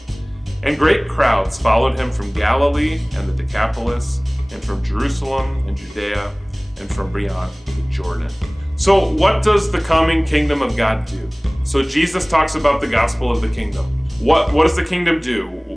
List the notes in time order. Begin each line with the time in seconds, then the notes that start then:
0.08 G1, closed hi-hat
0.46 G1, closed hi-hat
0.69 closed hi-hat
0.84 A#1, kick, cross-stick, closed hi-hat
1.22 closed hi-hat
1.45 kick, closed hi-hat
1.59 C2, closed hi-hat
1.97 A#1, closed hi-hat
2.21 closed hi-hat
2.35 D2, kick, cross-stick, closed hi-hat
2.73 A#1, open hi-hat
2.98 closed hi-hat
3.11 C2, closed hi-hat
3.50 A#1, closed hi-hat
3.73 closed hi-hat
3.87 C2, kick, cross-stick, closed hi-hat
4.26 closed hi-hat
4.49 closed hi-hat
4.62 A#1, closed hi-hat
5.00 A#1, closed hi-hat
5.24 closed hi-hat
5.38 C2, kick, cross-stick, closed hi-hat
5.76 open hi-hat
6.01 closed hi-hat
6.15 G1, closed hi-hat
6.53 G1, closed hi-hat
6.76 closed hi-hat
6.90 A#1, kick, cross-stick, closed hi-hat
7.28 open hi-hat
7.52 closed hi-hat
7.66 C2, cross-stick, closed hi-hat
8.04 A#1, closed hi-hat
8.29 closed hi-hat
8.41 D2, kick, cross-stick, closed hi-hat
8.80 A#1, open hi-hat
9.04 closed hi-hat
9.18 C2, closed hi-hat
9.56 A#1, closed hi-hat
9.80 closed hi-hat
9.93 C2, kick, cross-stick, closed hi-hat
10.32 open hi-hat
10.55 closed hi-hat
10.69 A#1, closed hi-hat
11.06 A#1, closed hi-hat
11.31 closed hi-hat
11.44 C2, kick, cross-stick, closed hi-hat
11.82 open hi-hat
12.07 closed hi-hat
12.20 G1, closed hi-hat
12.59 G1, closed hi-hat
12.83 closed hi-hat
12.96 A#1, kick, cross-stick, closed hi-hat
13.34 closed hi-hat
13.58 kick, closed hi-hat
13.72 C2, closed hi-hat
14.10 A#1, closed hi-hat
14.34 closed hi-hat
14.47 D2, kick, cross-stick, closed hi-hat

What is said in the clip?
And great crowds followed him from Galilee and the Decapolis, and from Jerusalem and Judea, and from beyond the Jordan. So, what does the coming kingdom of God do? So, Jesus talks about the gospel of the kingdom. What, what does the kingdom do?